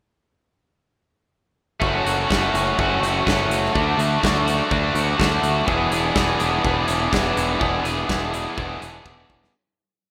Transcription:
1.80 2.00 F#1 medium
1.80 2.29 A3 medium
1.80 2.06 C#4 medium
1.80 2.04 F#4 medium
1.80 kick loud
2.05 2.24 F#1 medium
2.05 2.29 C#4 medium
2.05 2.31 F#4 medium
2.05 closed hi-hat medium
2.29 2.49 F#1 medium
2.29 2.77 A3 medium
2.29 2.55 C#4 medium
2.29 2.52 F#4 medium
2.29 kick loud
2.29 snare loud
2.53 2.72 F#1 medium
2.53 2.78 C#4 medium
2.53 2.79 F#4 medium
2.53 closed hi-hat loud
2.77 2.97 F#1 medium
2.77 3.24 A3 medium
2.77 3.02 C#4 medium
2.77 2.99 F#4 loud
2.77 kick loud
3.01 3.20 F#1 medium
3.01 3.25 C#4 medium
3.01 3.26 F#4 medium
3.01 closed hi-hat medium
3.25 3.45 F#1 medium
3.25 3.73 A3 medium
3.25 3.73 C#4 medium
3.25 3.74 F#4 medium
3.25 kick loud
3.25 snare loud
3.49 3.68 F#1 medium
3.49 closed hi-hat medium
3.65 snare soft
3.74 3.93 D2 medium
3.74 4.20 A3 medium
3.74 4.00 D4 loud
3.74 3.96 F#4 loud
3.74 kick loud
3.98 4.16 D2 medium
3.98 4.22 D4 medium
3.98 4.23 F#4 medium
3.98 closed hi-hat medium
4.21 4.60 D2 medium
4.21 4.68 A3 medium
4.21 4.49 D4 medium
4.21 4.45 F#4 medium
4.21 kick loud
4.21 snare loud
4.46 4.71 D4 medium
4.46 4.71 F#4 medium
4.46 closed hi-hat medium
4.69 4.89 D2 medium
4.69 5.16 A3 medium
4.69 4.95 D4 medium
4.69 4.92 F#4 loud
4.69 kick loud
4.93 5.13 D2 medium
4.93 5.18 D4 medium
4.93 5.19 F#4 medium
4.93 closed hi-hat medium
5.18 5.38 D2 medium
5.18 5.65 A3 medium
5.18 5.67 D4 medium
5.18 5.67 F#4 medium
5.18 kick loud
5.18 snare loud
5.43 5.61 D2 medium
5.43 closed hi-hat medium
5.65 5.86 E1 loud
5.65 6.14 E3 medium
5.65 5.92 B3 loud
5.65 5.91 D4 medium
5.65 5.89 G#4 loud
5.65 kick loud
5.90 6.10 E1 medium
5.90 6.15 B3 medium
5.90 6.16 D4 medium
5.90 6.17 G#4 medium
5.90 closed hi-hat medium
6.15 6.34 E1 medium
6.15 6.62 E3 medium
6.15 6.41 B3 medium
6.15 6.39 D4 medium
6.15 6.38 G#4 medium
6.15 kick loud
6.15 snare loud
6.38 6.58 E1 medium
6.38 6.63 B3 medium
6.38 6.64 D4 medium
6.38 6.65 G#4 medium
6.38 closed hi-hat medium
6.62 6.83 E1 medium
6.62 7.10 E3 medium
6.62 6.88 B3 loud
6.62 6.87 D4 loud
6.62 6.86 G#4 medium
6.62 kick loud
6.86 7.07 E1 medium
6.86 7.11 B3 medium
6.86 7.13 D4 medium
6.86 7.13 G#4 medium
6.86 closed hi-hat loud
7.11 7.31 E1 medium
7.11 7.58 E3 medium
7.11 7.59 B3 medium
7.11 7.60 D4 medium
7.11 7.61 G#4 medium
7.11 kick loud
7.11 snare loud
7.37 7.55 E1 medium
7.37 closed hi-hat medium
7.59 7.79 E1 medium
7.59 8.06 E3 medium
7.59 7.85 B3 loud
7.59 7.84 D4 loud
7.59 7.82 G#4 loud
7.59 kick loud
7.83 8.03 E1 medium
7.83 8.07 B3 medium
7.83 8.08 D4 medium
7.83 8.09 G#4 medium
7.83 closed hi-hat medium
8.07 8.45 E1 loud
8.07 8.54 E3 medium
8.07 8.34 B3 medium
8.07 8.33 D4 medium
8.07 8.31 G#4 medium
8.07 kick loud
8.07 snare loud
8.32 8.56 B3 medium
8.32 8.57 D4 medium
8.32 8.57 G#4 medium
8.32 closed hi-hat loud
8.56 8.76 E1 medium
8.56 9.03 E3 medium
8.56 8.83 B3 loud
8.56 8.82 D4 loud
8.56 8.80 G#4 loud
8.56 kick loud
8.81 9.00 E1 medium
8.81 9.04 B3 medium
8.81 9.05 D4 medium
8.81 9.06 G#4 medium
8.81 closed hi-hat medium
9.04 9.23 E1 loud
9.04 9.51 E3 medium
9.04 9.52 B3 medium
9.04 9.52 D4 medium
9.04 9.53 G#4 medium
9.04 kick loud
9.30 9.48 E1 medium
9.30 kick medium
9.44 snare medium

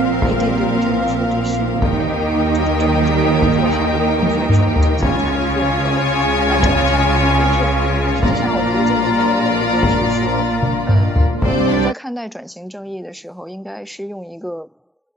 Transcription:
0.00 1.79 A#1 soft
0.00 1.79 A#2 medium
0.00 4.99 A#3 medium
0.00 1.79 C4 soft
0.00 1.79 C4 medium
0.00 1.79 F4 medium
0.00 1.79 A#4 soft
0.00 1.79 F5 medium
0.22 taiko medium
1.82 5.03 D#2 medium
1.82 5.03 D#3 medium
1.82 5.02 D#4 medium
1.82 4.99 D#4 medium
1.82 5.03 G4 medium
1.82 4.99 A#4 medium
1.82 5.03 D#5 medium
1.82 4.99 G5 medium
1.82 taiko medium
3.42 taiko medium
4.23 taiko high medium
4.49 taiko low-mid medium
4.76 taiko low medium
5.02 8.19 C#2 medium
5.02 8.19 C#3 medium
5.02 8.22 G#3 medium
5.02 8.22 C#4 medium
5.02 11.42 F4 medium
5.02 8.19 F4 medium
5.02 8.19 C#5 medium
5.02 11.42 F5 medium
5.02 8.19 G#5 medium
5.02 taiko medium
6.63 taiko medium
8.23 11.23 A#1 medium
8.23 11.23 A#2 medium
8.23 11.43 A#3 medium
8.23 11.42 D4 medium
8.23 11.19 F4 medium
8.23 11.19 D5 medium
8.23 11.19 A#5 medium
8.23 taiko medium
9.83 taiko medium
10.62 taiko mid medium
10.89 taiko low-mid medium
11.16 taiko low medium
11.42 11.94 C2 medium
11.42 11.94 C3 medium
11.42 11.94 G3 medium
11.42 11.67 C4 soft
11.42 11.94 C4 medium
11.42 11.94 D4 medium
11.42 11.94 G4 medium
11.42 11.67 C5 soft
11.42 11.94 C5 medium
11.42 11.68 D5 medium
11.42 taiko medium
11.69 11.94 D4 soft
11.69 11.94 D5 soft
11.69 11.94 G5 soft

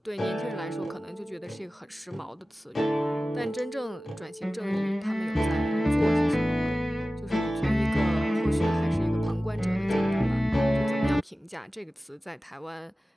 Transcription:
0.18 0.82 D3 medium
0.18 0.84 E3 medium
0.18 2.76 A3 medium
0.18 0.85 E4 medium
0.18 2.76 A4 medium
0.82 1.09 D3 soft
0.82 1.10 E3 medium
1.46 1.73 D3 medium
1.46 1.75 E3 medium
2.11 2.38 D3 soft
2.11 2.40 E3 soft
2.75 3.40 D3 medium
2.75 3.43 E3 medium
2.75 5.36 A3 medium
2.75 3.44 E4 medium
2.75 5.37 A4 medium
3.41 3.68 D3 soft
3.41 3.69 E3 medium
4.06 4.33 D3 soft
4.06 4.34 E3 medium
4.42 4.49 F#3 medium
4.59 5.02 G3 medium
4.70 4.98 D3 soft
4.70 4.99 E3 medium
5.04 5.86 A3 medium
5.35 5.62 D2 medium
5.35 5.99 D3 medium
5.35 6.00 E3 medium
5.35 6.01 A3 medium
5.35 6.01 E4 medium
5.35 6.02 A4 medium
5.85 5.98 D2 medium
5.85 6.35 D4 medium
6.00 6.27 E2 medium
6.00 6.64 D3 medium
6.00 6.68 E3 medium
6.00 7.31 A3 medium
6.00 6.68 E4 medium
6.00 7.32 A4 medium
6.33 7.59 A1 medium
6.33 6.98 B3 medium
6.65 6.92 D3 medium
6.65 6.93 E3 medium
6.98 7.25 D3 soft
6.98 7.26 E3 soft
7.30 7.61 D3 medium
7.30 7.63 E3 medium
7.30 7.63 A3 medium
7.30 7.46 A3 medium
7.30 7.63 E4 medium
7.30 7.64 A4 medium
7.62 7.89 C#2 medium
7.62 7.89 D3 soft
7.62 7.90 E3 soft
7.62 8.88 A3 medium
7.94 8.21 D2 medium
7.94 8.59 D3 medium
7.94 8.60 E3 medium
7.94 8.61 A3 medium
7.94 8.61 E4 medium
7.94 8.62 A4 medium
8.45 8.57 D2 medium
8.60 8.94 E2 medium
8.60 9.22 D3 medium
8.60 9.26 E3 medium
8.60 9.89 A3 medium
8.60 9.26 E4 medium
8.60 9.90 A4 medium
8.93 10.18 A1 medium
9.23 9.50 D3 medium
9.23 9.52 E3 medium
9.55 9.82 D3 soft
9.55 9.84 E3 soft
9.55 9.77 F#3 medium
9.76 10.24 G3 medium
9.88 10.19 D3 medium
9.88 10.21 E3 medium
9.88 10.22 A3 medium
9.88 10.22 E4 medium
9.88 10.22 A4 medium
10.20 10.47 B1 medium
10.20 10.47 D3 soft
10.20 10.49 E3 medium
10.20 11.06 A3 medium
10.52 10.79 C#2 medium
10.52 11.18 C#3 medium
10.52 11.17 E3 medium
10.52 11.17 A3 medium
10.52 11.19 C#4 medium
10.52 11.17 A4 medium
11.02 11.15 C#2 medium
11.02 11.22 D4 medium
11.17 11.22 E2 medium
11.17 11.22 E3 medium
11.17 11.22 A3 medium

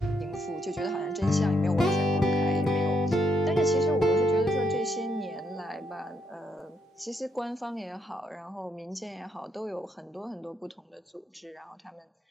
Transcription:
0.00 0.68 G2 medium
0.00 0.76 F4 soft
0.33 1.16 G4 soft
0.77 1.16 F4 soft
1.22 4.72 G2 medium
1.27 4.77 D3 medium
1.78 2.17 B3 medium
1.78 2.17 G4 medium
2.22 2.59 B3 medium
2.22 2.60 G4 medium
2.66 3.04 B3 medium
2.66 3.06 G4 medium
3.12 3.49 F4 medium
3.12 3.51 A4 medium
3.56 3.94 F4 medium
3.56 3.96 A4 medium
4.01 4.39 F4 medium
4.01 4.41 A4 medium
4.47 7.63 G4 medium

